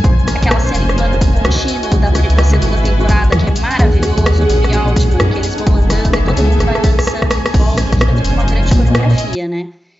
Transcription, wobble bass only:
X:1
M:4/4
L:1/16
Q:"Swing 16ths" 1/4=128
K:Bbm
V:1 name="Wobble bass" clef=bass
B,,,3 B,,,3 F,,,6 D,, z3 | D,,3 D,,3 A,,,6 _F,, z3 | E,,3 E,,3 B,,,6 G,, z3 | G,,,3 G,,,3 D,,2 =A,,, z6 z |
B,,,3 B,,,3 F,,,4 B,,4 z2 |]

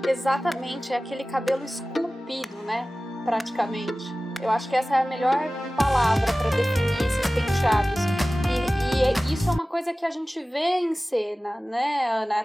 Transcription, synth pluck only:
X:1
M:4/4
L:1/16
Q:1/4=125
K:Gdor
V:1 name="Synth pluck"
[FGB]12 [FGB]4 | [DAB]16 | [EFA]12 [EFA]4 | [B,DFG]6 z4 [B,DFG]4- [B,DFG] z |
[B,DFG]6 z4 [B,DFG]4- [B,DFG] z |]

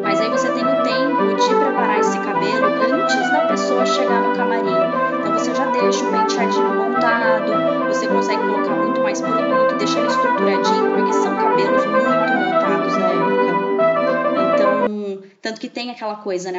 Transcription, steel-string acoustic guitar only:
X:1
M:4/4
L:1/8
Q:"Swing" 1/4=209
K:Am
V:1 name="Steel-string acoustic guitar"
[A,,E,B,CE] [B,CE] [E,B,CE] [B,CE] [A,,E,B,CE] [B,CE] [E,B,CE] [B,CE] | [G,B,DG] [B,DG] [G,B,DG] [B,DG] [G,B,DG] [B,DG] [G,B,DG] [B,DG] | [A,,E,B,CE] [B,CE] [E,B,CE] [B,CE] [A,,E,B,CE] [B,CE] [E,B,CE] [B,CE] | [G,B,DG] [B,DG] [G,B,DG] [B,DG] [G,B,DG] [B,DG] [G,B,DG] [B,DG] |
[A,,E,B,CE] [B,CE] [E,B,CE] [B,CE] [A,,E,B,CE] [B,CE] [E,B,CE] [B,CE] | [G,B,DG] [B,DG] [G,B,DG] [B,DG] [G,B,DG] [B,DG] [G,B,DG] [B,DG] | [A,,E,B,CE] [B,CE] [E,B,CE] [B,CE] [A,,E,B,CE] [B,CE] [E,B,CE] [B,CE] | [G,B,DG] [B,DG] [G,B,DG] [B,DG] [A,,E,B,CE] [B,CE] [E,B,CE] [B,CE] |
[A,,E,B,CE] [B,CE] [E,B,CE] [B,CE] [A,,E,B,CE] [B,CE] [E,B,CE] [B,CE] | [G,B,DG] [B,DG] [G,B,DG] [B,DG] [G,B,DG] [B,DG] [G,B,DG] [B,DG] | [A,,E,B,CE] [B,CE] [E,E] [B,CE] [A,,E,B,CE] [B,CE] [E,B,CE] [B,CE] | [G,B,DG] [B,DG] [G,B,DG] [B,DG] [G,B,DG] [B,DG] [G,B,DG] [B,DG] |
[A,,E,B,CE] [B,CE] [E,B,CE] [B,CE] [A,,E,B,CE] [B,CE] [E,B,CE] [CE] |]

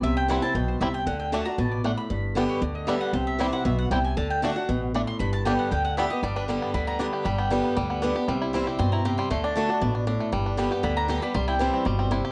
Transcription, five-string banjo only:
X:1
M:4/4
L:1/8
Q:1/4=233
K:G
V:1 name="Five-string banjo"
z2 [G,CE] z3 [G,CE] z | z2 [A,D] z3 [A,D] z | z2 [G,B,D] z3 [G,B,D] z | z2 [G,CE] z3 [G,CE] z |
z2 [A,D] z3 [A,D] z | z2 [G,B,D] z3 [G,B,D] z | G, D G, B, G, B, D G | G, B, G, B, G, B, D G |
G, E G, G C E G G, | A, D A, D D D D A, | G, D G, G B, D G G, | G, E G, C G, C E G |]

